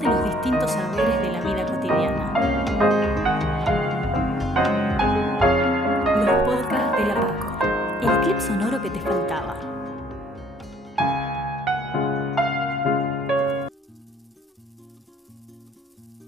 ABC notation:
X:1
M:3/4
L:1/16
Q:1/4=66
K:Db
V:1 name="Grand piano"
[EGB]2 e2 d4 [=GBe]2 f2 | [Ace]2 g2 f4 [ceg]2 a2 | [Adf]3 e [GBd]3 c B2 c2 | [FAc]4 [FAd]6 z2 |
a3 g3 f4 d2 |]
V:2 name="Grand piano" clef=bass
G,,,2 E,2 B,2 E2 =G,,,2 [B,D]2 | A,,,2 E,2 A,2 C2 G,,2 [A,C]2 | F,,2 [A,D]2 E,,2 [B,E]2 A,,,2 [A,E]2 | [D,,D,A,]12 |
D,,4 [D,A,F]4 [D,A,F]4 |]